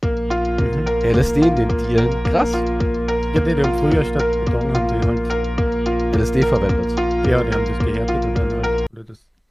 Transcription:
0.03 sub bass A#1, grand piano A#3, kick, closed hi-hat
0.17 closed hi-hat
0.30 grand piano F4, closed hi-hat
0.45 closed hi-hat
0.58 grand piano A#3, kick, closed hi-hat
0.73 closed hi-hat
0.86 grand piano A#4, closed hi-hat
1.01 closed hi-hat
1.14 grand piano A#3, kick, closed hi-hat
1.29 closed hi-hat
1.42 grand piano F4, closed hi-hat
1.57 closed hi-hat
1.69 grand piano A#3, kick, closed hi-hat
1.84 closed hi-hat
1.98 grand piano A#4, closed hi-hat
2.12 closed hi-hat
2.25 grand piano A#3, kick, closed hi-hat
2.39 closed hi-hat
2.53 grand piano F4, closed hi-hat
2.66 closed hi-hat
2.80 grand piano A#3, kick, closed hi-hat
2.94 closed hi-hat
3.08 grand piano A#4, closed hi-hat
3.23 closed hi-hat
3.36 grand piano A#3, kick, closed hi-hat
3.50 closed hi-hat
3.64 grand piano F4, closed hi-hat
3.78 closed hi-hat
3.91 grand piano A#3, kick, closed hi-hat
4.05 closed hi-hat
4.20 grand piano A#4, closed hi-hat
4.33 closed hi-hat
4.47 grand piano A#3, kick, closed hi-hat
4.61 closed hi-hat
4.75 grand piano F4, closed hi-hat
4.89 closed hi-hat
5.02 grand piano A#3, kick, closed hi-hat
5.17 closed hi-hat
5.30 grand piano A#4, closed hi-hat
5.44 closed hi-hat
5.58 grand piano A#3, kick, closed hi-hat
5.72 closed hi-hat
5.86 grand piano F4, closed hi-hat
6.00 closed hi-hat
6.14 grand piano A#3, kick, closed hi-hat
6.28 closed hi-hat
6.42 grand piano A#4, closed hi-hat
6.56 closed hi-hat
6.69 grand piano A#3, kick, closed hi-hat
6.83 closed hi-hat
6.97 grand piano F4, closed hi-hat
7.11 closed hi-hat
7.25 grand piano A#3, kick, closed hi-hat
7.38 closed hi-hat
7.52 grand piano A#4, closed hi-hat
7.66 closed hi-hat
7.80 grand piano A#3, kick, closed hi-hat
7.94 closed hi-hat
8.08 grand piano F4, closed hi-hat
8.22 closed hi-hat
8.35 grand piano A#3, kick, closed hi-hat
8.50 closed hi-hat
8.63 grand piano A#4, closed hi-hat
8.78 closed hi-hat

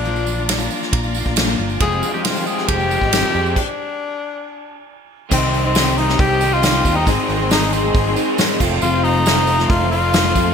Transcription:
Already playing: fingered electric bass A#1, tenor saxophone D4, string section F4 D5 A#5
0.05 steel-string acoustic guitar A#2 F3 A#3 D4 F4, tambourine
0.16 tambourine
0.26 steel-string acoustic guitar F3 A#3 D4 F4, tambourine
0.38 steel-string acoustic guitar A#3 D4 F4
0.49 steel-string acoustic guitar A#2 F3 A#3 D4 F4, snare, ride bell, tambourine
0.58 steel-string acoustic guitar A#3 D4 F4, tambourine
0.70 steel-string acoustic guitar F3 A#3 D4 F4, tambourine
0.82 snare, tambourine
0.93 fingered electric bass A#1, kick, ride bell, tambourine
1.03 steel-string acoustic guitar A#3 D4 F4, tambourine
1.15 steel-string acoustic guitar F3 A#3 D4 F4, tambourine
1.25 fingered electric bass A#1, steel-string acoustic guitar A#3 D4 F4, kick, tambourine
1.36 steel-string acoustic guitar A#2 F3 A#3 D4 F4, snare, ride bell, tambourine
1.49 snare
1.59 fingered electric bass G1, steel-string acoustic guitar F3 A#3 D4 F4
1.69 tambourine
1.80 fingered electric bass F1, steel-string acoustic guitar F2 C3 F3 G#3 C4 G4, string section G#3 G5, tenor saxophone G#4, kick, ride bell, tambourine
1.92 tambourine
2.02 steel-string acoustic guitar F3 G#3 C4 G4, tambourine
2.14 steel-string acoustic guitar F3 G#3 C4 G4, tenor saxophone G4
2.24 steel-string acoustic guitar F2 C3 F3 G#3 C4 G4, tenor saxophone F4, snare, ride bell, tambourine
2.34 steel-string acoustic guitar F3 G#3 C4 G4, tambourine
2.45 steel-string acoustic guitar F3 G#3 C4 G4, tenor saxophone G#4, tambourine
2.58 snare, tambourine
2.68 fingered electric bass F1, overdriven electric guitar C4, tenor saxophone G4, kick, ride bell, tambourine
2.79 steel-string acoustic guitar F3 G#3 C4 G4, tambourine
2.90 steel-string acoustic guitar F3 G#3 C4 G4, tambourine
3.01 fingered electric bass G#1, steel-string acoustic guitar F3 G#3 C4 G4, kick, tambourine
3.11 steel-string acoustic guitar F2 C3 F3 G#3 C4 G4, snare, ride bell, tambourine
3.24 snare, tambourine
3.33 fingered electric bass F2, steel-string acoustic guitar F3 G#3 C4 G4
3.46 tambourine
3.56 tenor saxophone D4, kick, crash
5.30 fingered electric bass C2, steel-string acoustic guitar C3 D#3 C4 D#4 G4, overdriven electric guitar G3, tenor saxophone C4, string section G4 D#5 C6, kick, crash, tambourine
5.53 open hi-hat, tambourine
5.64 tenor saxophone C4, steel-string acoustic guitar C4 D#4 G4
5.75 steel-string acoustic guitar C3 D#3 C4 D#4 G4, overdriven electric guitar G3, snare, open hi-hat, tambourine
5.96 steel-string acoustic guitar D#3 C4 D#4 G4, tenor saxophone D#4, open hi-hat
6.08 steel-string acoustic guitar C4 D#4 G4, snare
6.19 fingered electric bass C2, tenor saxophone G4, kick, open hi-hat
6.29 steel-string acoustic guitar C4 D#4 G4
6.40 steel-string acoustic guitar D#3 C4 D#4 G4, open hi-hat, tambourine
6.53 tenor saxophone F4
6.62 steel-string acoustic guitar C3 D#3 C4 D#4 G4, overdriven electric guitar G3, snare, open hi-hat, tambourine
6.84 fingered electric bass D#2, steel-string acoustic guitar D#3 C4 D#4 G4, kick, open hi-hat, tambourine
6.93 tenor saxophone D4 D#4, steel-string acoustic guitar G4
6.97 steel-string acoustic guitar C4 D#4
7.06 fingered electric bass G#1, steel-string acoustic guitar G#2 D#3 G#3 C4 D#4 G#4, tenor saxophone C4, string section G#4, kick, open hi-hat, tambourine
7.29 fingered electric bass G#1, open hi-hat, tambourine
7.38 steel-string acoustic guitar G#3 C4 D#4 G#4, tenor saxophone C4
7.49 steel-string acoustic guitar G#2 D#3 G#3 C4 D#4 G#4, tenor saxophone D#4, snare, open hi-hat, tambourine
7.72 steel-string acoustic guitar G#3 C4 D#4 G#4, tenor saxophone C4, open hi-hat, tambourine
7.83 steel-string acoustic guitar G#3 C4 D#4 G#4
7.94 fingered electric bass G#1, kick, open hi-hat
8.06 steel-string acoustic guitar G#3 C4 D#4 G#4
8.16 steel-string acoustic guitar G#3 C4 D#4 G#4, open hi-hat, tambourine
8.38 steel-string acoustic guitar G#2 D#3 G#3 C4 D#4 G#4, snare, open hi-hat, tambourine
8.60 fingered electric bass F1, overdriven electric guitar C3, steel-string acoustic guitar F3 A3 C4 F4, string section A4 F5, kick, tambourine, crash
8.64 overdriven electric guitar F2
8.72 steel-string acoustic guitar F3 A3 C4 F4
8.82 fingered electric bass F1, steel-string acoustic guitar F2 C3 F3 A3 C4 F4, tenor saxophone F4, tambourine
9.04 tenor saxophone D#4, open hi-hat, tambourine
9.16 steel-string acoustic guitar F3 A3 C4 F4
9.26 steel-string acoustic guitar F2 C3 F3 A3 C4 F4, snare, open hi-hat, tambourine
9.47 steel-string acoustic guitar F3 A3 C4 F4, open hi-hat, tambourine
9.58 steel-string acoustic guitar F3 A3 C4 F4, snare
9.69 fingered electric bass F1, tenor saxophone F4, kick, open hi-hat
9.81 steel-string acoustic guitar F3 A3 C4 F4
9.91 steel-string acoustic guitar F3 A3 C4 F4, tenor saxophone F4, open hi-hat
10.13 steel-string acoustic guitar F2 C3 F3 A3 C4 F4, snare, open hi-hat, tambourine
10.34 fingered electric bass F2, steel-string acoustic guitar F3 A3 C4 F4, kick, open hi-hat, tambourine
10.45 steel-string acoustic guitar F3 A3 C4 F4

